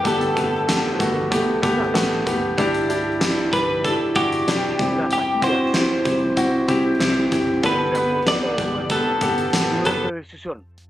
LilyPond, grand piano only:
<<
  \new Staff \with { instrumentName = "Grand piano" } { \time 4/4 \key g \major \tempo 4 = 95 <a b g'>8 <a b g'>8 <a b g'>8 <a b fis'>8 <a b g'>8 <a b g'>8 <a b g'>8 <a b g'>8 | <d' e' g'>8 <d' e' g'>8 <d' e' g'>8 <d' e' g'>8 <d' e' g'>8 <d' e' fis'>8 <d' e' g'>8 <c' e' g'>8~ | <c' e' g'>8 <c' e' fis'>8 <c' e' g'>8 <c' e' g'>8 <c' e' fis'>8 <c' e' g'>8 <c' e' g'>8 <c' e' g'>8 | <b g' a'>8 <b g' b'>8 <b g' a'>8 <b g' a'>8 <b g' b'>8 <b g' a'>8 <b g' a'>8 <b g' b'>8 | }
  \new Staff \with { instrumentName = "Grand piano" } { \clef bass \time 4/4 \key g \major <g, d>4. r2 r8 | <g, g>4. r2 g,8~ | g,4 r2. | <g, d>4. r2 r8 | }
>>